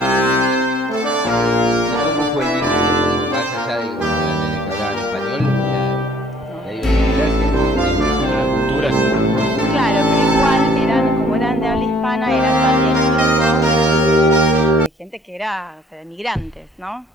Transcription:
Already playing: C2 C3 C4 C5
0.88 A2 A3 A4
1.01 D3 D4 D5
1.24 A#1 A#2 A#3 A#4
1.92 D3 D4 D5
2.14 D3 D4 D5
2.36 E3 E4
2.41 E5
2.60 F1 D3 D4 D5
3.28 C3 C4 C5
3.53 A#2 A#3 A#4
3.74 A#2 A#3 A#4
3.97 D#2 G2 G3 G4
4.66 G2 G3 G4
4.90 A#2 A#3 A#4
5.14 G2 G3 G4
5.38 C2 G2 C3 G3 G4
6.82 A1 A2 C4 A4, concert bass drum, crash
7.17 D4
7.52 C2 C3 C5
7.75 F2 F3 F5
7.98 D2 D3 D5
8.20 C2 C3 C4 C5
8.57 A#3
8.88 C2 C3 A3 C5
9.10 A1 A2 A4
9.34 C2 C3 C5
9.56 A1 C3 D4 A4
10.25 C4
10.58 D4
10.91 C4
11.26 A#3
11.61 A3
12.26 D#2 D#3 A#3 C4 G4
12.93 D#3 A#3 A#4
13.17 D#5
13.40 C5
13.61 D#3 A#3 A#4
13.93 G4
14.29 D#3 A#3 A#4
14.53 G4
14.78 A4

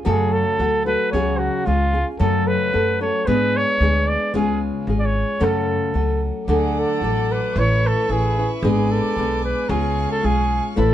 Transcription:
0.05 F#2 C#3 F#3 A3 F#4 G#4 A4
0.33 A4
0.59 D2 F#3 A3 F#4 A4
0.86 F#3 A3 F#4 A4 B4
1.12 C#2 C#3 F#3 C#4 F#4 G#4 C#5
1.38 F#4
1.66 C#2 G#3 C#4 F4 G#4
1.93 C#4 F4 G#4
2.19 F#2 C#3 F#3 A3 C#4 A4
2.47 B4
2.72 F#2 F#3 A3 C#4 A4
3.01 F#3 A3 C#4 A4 C#5
3.26 G#2 G#3 B3 D4 G#4 B4
3.57 C#5
3.80 D2 G#3 B3 D4 G#4
4.08 D5
4.34 C#2 C#3 G#3 C#4 F4 G#4
4.87 G#1 G#3 C#4 F4 G#4
5.00 D5
5.06 C#5
5.40 F#2 C#3 F#3 A3 C#4 A4
5.44 A4
5.94 C#2 F#3 A3 C#4 A4
6.48 D2 D3 F#3 A3 D4 G#4 A4 F#5 D6
6.79 A4
7.01 A1 F#3 A3 D4 A4
7.32 B4
7.54 A1 A3 C#4 E4 B4 E5 C#6
7.59 C#5
7.87 A4
8.09 A1 A3 C#4 E4 G#4 B4
8.38 C#4 E4 B4
8.63 G#1 G#3 B3 D4 G#4 G#5 D6
8.91 A4
9.16 B1 G#3 B3 D4 G#4
9.45 B4
9.67 C#2 C#3 G#3 C#4 F4 G#4 F5 C#6
10.11 A4
10.23 B1 G#3 C#4 F4 G#4
10.76 A1 A3 C#4 E4 A4 B4 C#5 B5

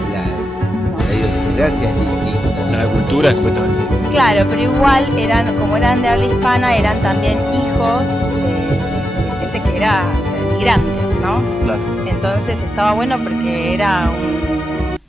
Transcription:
Already playing: C#3 F#3 A3 F#4 A4
0.00 F#1 F#2
0.12 F#2 F#3
0.24 F#1 F#2 F#3 C#4 F#4, taiko
0.36 F#2 F#3 A3
0.60 F#2 F#3 C#4, taiko low-mid
0.73 taiko high
0.85 F#2 F#3, taiko low
0.96 F#1 F#2 C#3 A3 C#4 A4 C#5 F#5, concert bass drum, taiko, crash
1.01 C#5
1.09 F#2 A4 B4, taiko low-mid
1.21 F#1 F#2 A4 C#5, taiko low-mid
1.33 F#2 A4, taiko low-mid
1.37 A4
1.45 F#1 F#2 A4, taiko
1.51 C#5
1.57 F#2 A4, taiko low-mid
1.62 B4
1.70 F#1 F#2 A4
1.74 C#5
1.83 F#2 A4, taiko low-mid
1.94 F#1 F#2 A4 C#5, taiko
2.08 F#2 A4 B4
2.20 F#1 F#2 A4 C#5
2.32 F#2 A4, taiko low-mid
2.43 F#1 F#2 C#3 C#4 A4 C#5, taiko
2.56 F#2 A4 B4, taiko low-mid
2.68 F#1 F#2 A4 C#5, taiko low-mid
2.81 F#2 A4, taiko low-mid
2.93 F#1 F#2 A4 C#5, taiko
3.05 F#2 A4 B4, taiko low-mid
3.18 F#1 F#2 F#3 F#4 A4 C#5
3.29 F#2 A4, taiko low-mid
3.42 F#1 F#2 A4 C#5, taiko
3.54 F#2 A4 B4
3.66 F#1 F#2 A4 C#5
3.77 F#2 A4, taiko low-mid
3.89 G1 G2 D3 B3 D4 G4 B4 D5, taiko
4.01 G2 A4 B4, taiko low-mid
4.14 G1 G2 B4, taiko low-mid
4.26 G2 G4 B4, taiko low-mid
4.37 G1 G2 B4, taiko
4.50 G2 A4 B4, taiko low-mid
4.60 G1 G2 B4
4.74 G2 G4 B4, taiko low-mid
4.84 G1 G2 B4, taiko
4.98 G2 A4 B4
5.09 G1 G2 B4
5.21 G2 G4 B4, taiko low-mid
5.32 G1 G2 D3 D4 B4, taiko
5.44 G2 A4 B4, taiko low-mid
5.57 G1 G2 B4, taiko low-mid
5.69 G2 G4 B4, taiko low-mid
5.81 G1 G2 B4, taiko
5.94 G2 A4 B4, taiko low-mid
6.05 G1 G2 G3 G4 B4
6.18 G2 G4 B4, taiko low-mid
6.29 G1 G2 B4, taiko
6.41 G2 A4 B4, taiko high
6.53 G1 G2 B4, taiko low-mid
6.65 G2 G4 B4, taiko low
6.76 F#1 F#2 C#3 A3 C#4 A4 C#5 F#5, taiko
6.88 F#2 A4 B4, taiko low-mid
6.99 F#1 F#2 A4 C#5, taiko low-mid
7.10 F#2 A4
7.14 A4, taiko low-mid
7.22 F#2 A4 C#5, taiko
7.26 F#1
7.33 B4
7.37 F#2 A4, taiko low-mid
7.46 F#2 C#5
7.50 F#1 A4
7.57 A4
7.61 F#2 A4, taiko low-mid
7.69 F#2 C#5
7.74 F#1 A4, taiko
7.83 F#2 A4 B4
7.95 F#1 F#2 A4 C#5
8.08 F#2 A4, taiko low-mid
8.18 F#1 F#2 C#4 C#5, taiko
8.22 F#1 C#3 A4
8.30 F#2 B4
8.34 A4, taiko low-mid
8.41 F#2 C#5
8.45 F#1 A4, taiko low-mid
8.54 F#2 A4, taiko low-mid
8.67 F#1 F#2 A4 C#5, taiko
8.79 F#2 A4 B4, taiko low-mid
8.91 F#1 F#2 A4 C#5
9.02 F#2 A4, taiko low-mid
9.14 F#1 F#2 A4 C#5, taiko
9.27 F#2 A4 B4
9.40 F#1 F#2 A4 C#5
9.52 F#2 A4, taiko low-mid
9.64 G1 G2 D3 B3 D4 G4 B4 D5, taiko
9.76 G2 A4 B4, taiko low-mid
9.88 G1 G2 B4, taiko low-mid
10.00 G2 G4 B4, taiko low-mid
10.13 G1 G2 B4, taiko
10.24 G2 A4 B4, taiko low-mid
10.36 G1 G2 G3 G4 B4
10.48 G2 G4 B4, taiko low-mid
10.61 G1 G2 B4, taiko
10.73 G2 A4 B4
10.86 G1 G2 B4
10.98 G2 G4 B4, taiko low-mid
11.10 A#1 A#2 F3 A#3 F4 G#4 A#4, taiko
11.23 A#2 G#4, taiko low-mid
11.34 A#1 A#2 G#4 A#4, taiko low-mid
11.46 A#2 G#4, taiko low-mid
11.60 A#1 A#2 G#4 A#4, taiko
11.71 A#2 G#4, taiko low-mid
11.83 A#1 A#2 G#4 A#4
11.97 A#2 G#4, taiko low-mid
12.09 A#1 A#2 G#4 A#4, taiko
12.21 A#2 G#4, taiko low-mid
12.33 A#1 A#2 G#4 A#4, taiko low-mid
12.45 A#2 G#4, taiko low
12.57 D#2 D#3 F#3 A#3 F#4 A#4 D#5 F#5, taiko
13.69 taiko
14.04 D#4 D#5, taiko
14.42 taiko
14.78 F#4 F#5, taiko

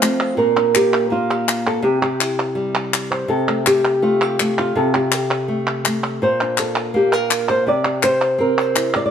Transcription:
0.01 F3 A3 C4 F4, clap
0.20 clap
0.37 A#2 A#3 D4 A#4
0.56 D4, clap
0.75 G4, clap
0.93 clap
1.10 A#3 F4
1.30 G4, clap
1.48 clap
1.67 A4, clap
1.82 C3 G4
2.02 G4, clap
2.21 E4, clap
2.55 G3
2.75 clap
2.94 clap
3.11 C5, clap
3.28 C3 A4
3.48 A3, clap
3.66 G4, clap
4.02 A3 F4
4.21 G4, clap
4.40 A3, clap
4.58 F4, clap
4.75 C3 A4
4.94 G4, clap
5.12 A4, clap
5.31 clap
5.48 A3
5.67 clap
5.85 A3, clap
6.04 clap
6.22 A#2 C5
6.41 D4, clap
6.58 A4, clap
6.76 clap
6.94 A#3 G4
7.13 A#4
7.31 clap
7.50 C5
7.67 C3 D5
7.85 G4, clap
8.03 C5, clap
8.21 clap
8.38 C4 A#4
8.58 C5, clap
8.76 E4, clap
8.94 D5, clap
9.06 D5

